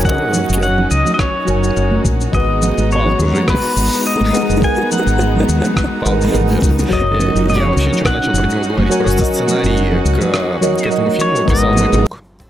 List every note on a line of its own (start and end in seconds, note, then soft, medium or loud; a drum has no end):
0.00 0.02 F#3 medium
0.00 1.43 F#3 medium
0.00 2.30 C#4 medium
0.00 2.30 D#4 medium
0.00 0.04 F#4 medium
0.00 6.87 F#4 medium
0.00 1.44 F#4 medium
0.00 0.05 A#4 medium
0.00 0.06 C#5 medium
0.00 1.50 G#5 medium
0.05 1.45 A#4 medium
0.05 1.45 C#5 medium
0.05 1.46 D#5 loud
0.05 0.62 F#5 loud
0.05 kick loud
0.05 shaker soft
0.33 high bongo soft
0.33 high conga medium
0.33 low conga medium
0.33 shaker medium
0.49 0.85 F#1 medium
0.49 shaker soft
0.62 0.92 F#5 medium
0.62 shaker soft
0.78 high bongo medium
0.78 low conga medium
0.91 1.02 C#2 medium
0.91 1.13 D#5 medium
0.91 shaker medium
1.05 high conga medium
1.05 low conga medium
1.05 shaker soft
1.14 1.20 D#5 medium
1.19 2.01 C#5 medium
1.19 kick loud
1.19 cross-stick medium
1.19 shaker soft
1.45 1.69 F#1 medium
1.45 2.29 F#3 medium
1.45 2.30 F#4 medium
1.45 2.30 A#4 medium
1.45 2.31 C#5 medium
1.45 shaker medium
1.50 2.32 G#5 medium
1.63 high bongo soft
1.63 shaker soft
1.76 1.98 F#1 medium
1.76 shaker soft
1.91 high conga loud
2.05 2.26 A#1 medium
2.05 kick loud
2.05 shaker medium
2.21 shaker soft
2.32 2.71 G#1 medium
2.32 4.30 G#3 medium
2.32 6.87 G#3 medium
2.32 6.87 B3 medium
2.32 11.44 D#4 medium
2.32 4.31 F#4 medium
2.32 4.30 G#4 medium
2.32 4.31 B4 medium
2.32 2.92 D#5 medium
2.32 6.87 A#5 medium
2.32 kick loud
2.32 shaker soft
2.37 4.32 F#5 medium
2.62 high bongo soft
2.62 high conga medium
2.62 low conga medium
2.62 shaker medium
2.78 3.14 G#1 medium
2.78 shaker soft
2.91 3.45 C#5 medium
2.91 shaker soft
3.06 high bongo medium
3.06 low conga medium
3.19 3.31 D#2 medium
3.19 shaker medium
3.34 high conga medium
3.34 low conga medium
3.34 shaker soft
3.48 4.08 B4 medium
3.48 kick loud
3.48 cross-stick medium
3.48 shaker soft
3.76 3.88 G#1 medium
3.76 shaker medium
3.93 shaker soft
4.05 4.59 D#5 medium
4.05 high bongo soft
4.05 shaker soft
4.21 4.30 G#1 medium
4.21 high conga medium
4.32 4.59 G#3 medium
4.32 4.59 G#4 medium
4.32 4.59 A#4 medium
4.32 4.59 B4 medium
4.32 4.60 F#5 medium
4.32 shaker medium
4.49 4.59 F#1 medium
4.49 shaker soft
4.60 6.01 G#3 medium
4.60 6.01 G#4 medium
4.60 6.02 A#4 medium
4.60 6.03 B4 medium
4.60 kick loud
4.60 shaker soft
4.64 6.03 F#5 medium
4.64 4.92 G#5 loud
4.92 6.02 F#5 medium
4.92 high bongo soft
4.92 high conga medium
4.92 low conga medium
4.92 shaker medium
5.06 5.42 G#1 medium
5.06 shaker soft
5.20 shaker soft
5.35 high bongo medium
5.35 low conga medium
5.48 5.59 D#2 medium
5.48 shaker medium
5.64 high conga medium
5.64 low conga medium
5.64 shaker soft
5.76 kick loud
5.76 cross-stick medium
5.76 shaker soft
6.05 6.27 G#1 medium
6.05 6.30 G#3 medium
6.05 6.31 G#4 medium
6.05 6.31 A#4 medium
6.05 6.31 B4 medium
6.05 6.32 F#5 medium
6.05 shaker medium
6.21 high bongo soft
6.21 shaker soft
6.33 6.55 G#1 loud
6.33 6.87 G#3 medium
6.33 6.87 G#4 medium
6.33 6.88 A#4 medium
6.33 6.88 B4 medium
6.33 6.88 F#5 medium
6.33 shaker soft
6.48 high conga medium
6.62 6.84 C#2 medium
6.62 kick medium
6.62 shaker medium
6.79 shaker soft
6.89 7.28 F#1 medium
6.89 8.87 F#3 medium
6.89 11.44 C#4 medium
6.89 8.87 F#4 medium
6.89 11.44 F#4 medium
6.89 8.88 A#4 medium
6.89 8.88 C#5 medium
6.89 kick loud
6.89 shaker soft
6.93 7.45 D#5 loud
6.93 8.89 D#5 loud
7.20 high bongo soft
7.20 high conga medium
7.20 low conga medium
7.20 shaker medium
7.35 7.71 F#1 medium
7.35 shaker soft
7.49 8.02 C#5 loud
7.49 shaker soft
7.63 high bongo medium
7.63 low conga medium
7.76 7.88 C#2 medium
7.76 shaker medium
7.92 high conga medium
7.92 low conga medium
7.92 shaker soft
8.05 10.88 F#5 loud
8.05 kick loud
8.05 cross-stick medium
8.05 shaker soft
8.33 8.45 F#1 medium
8.33 shaker medium
8.50 shaker soft
8.62 high bongo soft
8.62 shaker soft
8.77 8.87 F#1 medium
8.77 high conga medium
8.89 9.15 F#3 medium
8.89 9.16 F#4 medium
8.89 9.16 A#4 medium
8.89 9.16 C#5 medium
8.89 9.17 G#5 loud
8.89 shaker medium
9.06 9.16 F#1 medium
9.06 shaker soft
9.16 10.58 F#3 medium
9.16 10.58 F#4 medium
9.16 10.59 A#4 medium
9.16 10.60 C#5 medium
9.16 kick loud
9.16 shaker soft
9.21 10.60 D#5 medium
9.48 high bongo soft
9.48 high conga medium
9.48 low conga medium
9.48 shaker medium
9.64 9.99 F#1 medium
9.64 shaker soft
9.77 shaker soft
9.91 high bongo medium
9.91 low conga medium
10.05 10.16 C#2 medium
10.05 shaker medium
10.21 high conga medium
10.21 low conga medium
10.21 shaker soft
10.34 cross-stick medium
10.34 shaker soft
10.61 10.87 F#3 medium
10.61 10.87 F#4 medium
10.61 10.88 A#4 medium
10.61 10.88 C#5 medium
10.61 10.88 D#5 medium
10.61 shaker medium
10.78 high bongo soft
10.78 shaker soft
10.90 11.44 F#3 medium
10.90 11.45 F#4 medium
10.90 11.45 A#4 medium
10.90 11.45 C#5 medium
10.90 11.46 D#5 medium
10.90 shaker soft
11.06 high conga medium
11.20 11.47 C#5 loud
11.20 shaker medium
11.36 shaker soft
11.45 11.85 G#1 loud
11.45 12.07 G#3 medium
11.45 12.07 B3 medium
11.45 12.07 D#4 medium
11.45 12.07 F#4 medium
11.45 12.07 G#4 medium
11.45 12.07 A#4 medium
11.45 12.07 B4 medium
11.45 12.07 A#5 medium
11.45 kick loud
11.45 shaker soft
11.50 12.07 D#5 loud
11.50 12.07 F#5 loud
11.76 high conga loud
11.76 low conga medium
11.76 shaker medium
11.92 12.07 G#1 medium
11.92 high bongo medium
11.92 shaker soft